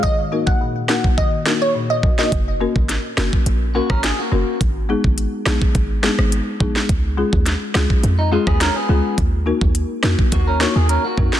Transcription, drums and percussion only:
0.03 kick loud
0.47 kick medium
0.88 cross-stick loud
0.88 snare loud
1.04 kick medium
1.18 kick medium
1.46 cross-stick medium
1.46 snare loud
2.03 kick medium
2.19 snare medium
2.32 kick loud
2.32 closed hi-hat medium
2.76 kick medium
2.89 snare medium
2.89 closed hi-hat medium
3.17 cross-stick loud
3.17 snare loud
3.33 kick medium
3.46 closed hi-hat medium
3.90 kick medium
3.90 cross-stick loud
4.03 cross-stick medium
4.03 snare loud
4.03 closed hi-hat medium
4.61 kick loud
4.61 closed hi-hat medium
5.04 kick medium
5.18 closed hi-hat medium
5.46 cross-stick loud
5.46 snare loud
5.62 kick medium
5.75 kick loud
5.75 closed hi-hat medium
6.03 cross-stick loud
6.03 snare loud
6.19 cross-stick loud
6.32 closed hi-hat medium
6.60 kick loud
6.76 snare medium
6.89 kick loud
6.89 closed hi-hat medium
7.33 kick medium
7.46 snare medium
7.46 closed hi-hat medium
7.74 cross-stick loud
7.74 snare loud
7.90 kick loud
8.04 closed hi-hat medium
8.47 kick loud
8.47 cross-stick loud
8.60 cross-stick medium
8.60 snare loud
8.60 closed hi-hat medium
9.18 kick loud
9.18 closed hi-hat medium
9.61 kick medium
9.75 closed hi-hat medium
10.03 cross-stick loud
10.03 snare loud
10.19 kick medium
10.32 kick loud
10.32 closed hi-hat medium
10.60 cross-stick medium
10.60 snare loud
10.89 closed hi-hat medium
11.18 kick medium
11.33 snare medium

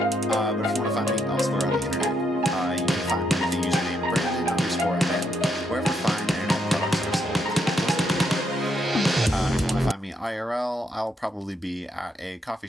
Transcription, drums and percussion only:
0.12 closed hi-hat soft
0.23 closed hi-hat soft
0.33 closed hi-hat medium
0.76 closed hi-hat medium
1.08 closed hi-hat soft
1.18 closed hi-hat medium
1.39 closed hi-hat soft
1.61 closed hi-hat medium
1.82 closed hi-hat soft
1.93 closed hi-hat soft
2.03 closed hi-hat medium
2.46 snare soft
2.46 closed hi-hat medium
2.78 closed hi-hat soft
2.88 snare medium
2.88 closed hi-hat medium
3.10 closed hi-hat medium
3.31 snare medium
3.31 closed hi-hat medium
3.52 closed hi-hat medium
3.63 closed hi-hat medium
3.73 snare medium
3.73 closed hi-hat medium
4.16 snare medium
4.16 closed hi-hat medium
4.48 closed hi-hat medium
4.58 snare medium
4.58 closed hi-hat medium
4.80 closed hi-hat medium
5.01 snare medium
5.01 closed hi-hat medium
5.22 closed hi-hat medium
5.33 closed hi-hat medium
5.44 snare medium
5.44 closed hi-hat medium
5.86 snare medium
5.86 closed hi-hat medium
6.07 snare medium
6.18 closed hi-hat medium
6.29 snare medium
6.29 closed hi-hat medium
6.50 snare medium
6.50 closed hi-hat medium
6.71 snare medium
6.71 closed hi-hat medium
6.93 snare medium
6.93 closed hi-hat medium
7.03 closed hi-hat medium
7.14 snare medium
7.14 closed hi-hat medium
7.35 snare medium
7.56 snare medium
7.56 closed hi-hat medium
7.67 snare medium
7.78 snare loud
7.88 snare medium
7.88 closed hi-hat medium
7.99 snare loud
7.99 closed hi-hat medium
8.10 snare medium
8.20 snare loud
8.20 closed hi-hat medium
8.31 snare medium
8.95 high tom medium
9.05 snare medium
9.16 mid tom medium
9.27 kick loud
9.27 closed hi-hat medium
9.27 crash loud
9.59 kick medium
9.59 closed hi-hat medium
9.69 closed hi-hat medium

